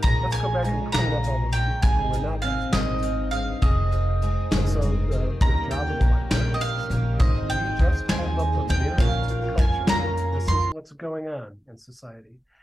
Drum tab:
HH |xxxxxx|xxxxxx|xxxxxx|xxxxxx|
SD |---o--|---o--|---o--|---o--|
BD |o-----|o-----|o-----|o-o---|

HH |xxxxxx|xxxxxx|
SD |---o--|---o--|
BD |o-o---|o-o---|